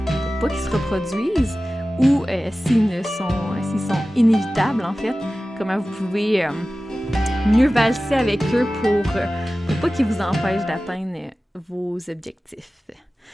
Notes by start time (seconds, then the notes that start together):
Already playing: C2 C4 G4
0.07 G3 C4 E5, snare, ride
0.11 E4 G4
0.50 C4 E4 G4 D5
0.71 G3 C4 E4 C5, snare, ride
0.76 G4
1.12 D5
1.35 F2 F3 C4 F4 A4 E5, kick, ride
2.01 F3 C4 F4 A4, snare, ride
2.65 F3 C4 F4 A4, snare, ride
3.04 D5
3.29 G2 D3 G3 B3 D4 G4, kick, ride
3.89 G3 G5
3.93 B3 D4 G4, snare, ride
4.33 G3 B3 D4 G4 G5
4.56 G3 B3 D4 G4 E5, snare, ride
4.98 G3 B3 D4 G4 E5
5.21 C3 G3 C4 E4 G4
5.85 G3 C4 E4 G4
6.49 G3 C4 E4 G4
6.90 C4 E4 G4
7.13 C2 C3 G3 D4 E4 G4 C5, kick, crash
7.53 A4
7.76 D2 G3 D4 E4 G4 A4, snare, ride
8.19 D4 E4 G4 C5
8.40 E2 G3 D4 E4 G4 A4 C5, snare, ride
8.44 G4
8.84 G4
9.04 F2 F3 C4 F4 A4 C5, kick, ride
9.47 ride
9.68 F3 C4 F4 A4 C5, snare, ride
10.10 C4 F4 A4
10.32 F3 C4 F4 A4 C5, snare, ride
10.75 C4 F4 A4